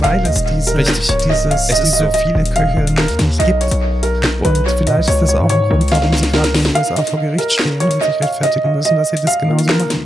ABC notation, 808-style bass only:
X:1
M:4/4
L:1/16
Q:1/4=143
K:Dbmix
V:1 name="808-style bass" clef=bass
E,,,2 E,, E,,,6- E,,, D,,,6- | D,,,6 E,,,4 E,,,3 E,, E,,2 | =B,,,3 B,,,6- B,,, B,,,4 =B,, B,,, | D,,3 A,,3 D,,8- D,,2 |
z16 | z16 |]